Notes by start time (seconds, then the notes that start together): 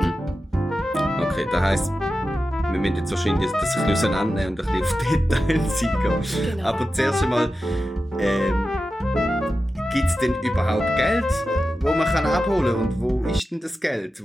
Already playing: A4
0.02 A2
0.17 D3 G3 C4 D4
0.27 E2
0.43 muted upright bass stroke
0.53 G2 D3 G3 C4 F4
0.71 A#4
0.79 D2 C5
0.94 D3 G3 C4 E4 D#5
1.05 C2 E5
1.21 D5
1.30 A1 C5
1.46 B4
1.55 F1 A4
1.71 D3 G3 C4 E4
1.81 G1
1.85 E4
2.00 G4
2.07 B1
2.11 A4
2.22 D3 G3 C4 G4
2.33 C2 F4
2.51 E4
2.59 D2
2.64 F4
2.74 D3 G3 C4 F4
2.84 E2
3.10 F2 F4
3.26 D#3 G#3 C#4 F4 G#4
3.35 G#2 B4
3.54 D#5
3.61 C3 E5
3.77 E3 A3 D4 G4
3.87 F2
4.04 C5
4.12 G2 B4
4.28 E3 A3 D4 G4
4.38 D2
4.63 B1 A4
4.72 A1
4.81 F1 C5
4.90 A1 A#4
5.05 B4
5.15 E1
5.29 G#3 B3 D4 E4
5.40 G#1
5.55 E3 A3 D4 G4
5.67 A1 C5
5.84 E5
5.92 B1 B4
6.07 E3 A3 D4 G4 C5
6.17 C2
6.32 E3 A3 D4 A4
6.43 E2
6.68 F2 A4
6.87 C4
6.95 G2 D#4
7.11 G4
7.20 A2 A4
7.36 D#4
7.45 F2
7.62 G3 C4 F4 A4
7.71 A#1
7.86 muted upright bass stroke
7.96 D2
8.11 G3 C4 F4 A4
8.22 C2 D5
8.39 C5
8.48 A#1 A#4
8.63 G4, muted upright bass stroke
8.74 D2
8.78 F4
8.91 A4
9.00 C2 C5
9.14 F3 A#3 D#4 G#4 E5
9.25 C#2 F5
9.41 C#5
9.49 A#1
9.75 C2 E5
9.85 B1
9.93 G1
10.02 E2
10.17 C5, muted upright bass stroke
10.28 G2 C5
10.44 B4
10.53 F2 C5
10.68 A3 D4 G4 C5
10.79 E2 E5
10.88 D2
10.96 A#1
11.04 D2
11.22 C5
11.30 A2 C#5
11.46 B3 E4 A4 C5 C#5
11.55 E2 C#5
11.81 D2
11.86 E5
11.96 muted upright bass stroke
12.07 C2
12.23 A3 D4 G4 C5
12.33 A1
12.37 C5
12.50 A4
12.58 G1 C5
12.74 A3 D4 G4 B4
12.83 B1
13.09 A1
13.24 A3 D4 G4 B4
13.35 G1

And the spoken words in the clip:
Mhm. Okay, das heisst, wir müssen jetzt wahrscheinlich das ein bisschen auseinandernehmen und ein bisschen auf Details eingehen. Genau. Aber zuerst einmal, ähm, gibt es denn überhaupt Geld, wo man kann abholen und wo ist denn das Geld?